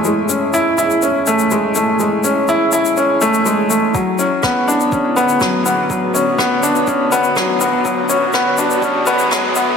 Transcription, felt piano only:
\new Staff \with { instrumentName = "Felt piano" } { \time 4/4 \key b \dorian \tempo 4 = 123 gis8 cis'8 e'8 e'8 cis'8 a8 gis8 a8 | gis8 cis'8 e'8 e'8 cis'8 a8 gis8 a8 | fis8 cis'8 b8 d'8 cis'8 b8 fis8 b8 | fis8 cis'8 b8 d'8 cis'8 b8 fis8 b8 |
fis8 cis'8 b8 d'8 cis'8 b8 fis8 b8 | }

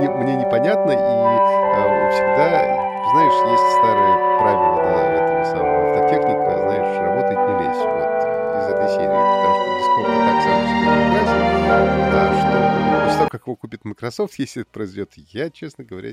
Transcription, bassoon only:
\new Staff \with { instrumentName = "Bassoon" } { \clef bass \time 4/4 \key g \major \tempo 4 = 73 g2.~ g8 r8 | fis2 e4 d4 | g4 b8 a4 g4 fis8 | \key ees \major g8 g8 g8 g8 g8 g8 g8 g8 | }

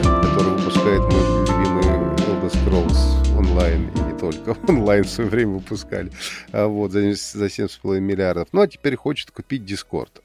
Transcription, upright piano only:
\new Staff \with { instrumentName = "Upright piano" } { \time 4/4 \key c \mixolydian \tempo 4 = 84 <f c' e'>4. <f c' d'>4 <f c' e'>4. | <bes d' e'>4. <bes d' e'>4 <bes d' e'>4. | <bes d' e'>4. <bes d' e'>4 r4 <bes d' e'>8 | }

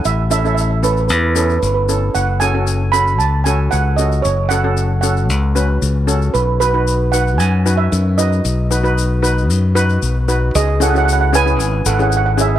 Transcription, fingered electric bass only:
\new Staff \with { instrumentName = "Fingered electric bass" } { \clef bass \time 4/4 \key fis \dorian \tempo 4 = 114 a,,2 e,4 g,,4 | fis,,2 cis,4 cis,4 | fis,,2 cis,4 cis,4 | b,,2 fis,4 fis,4 |
b,,2 fis,4 b,,4 | cis,2 gis,,8 gis,,4. | }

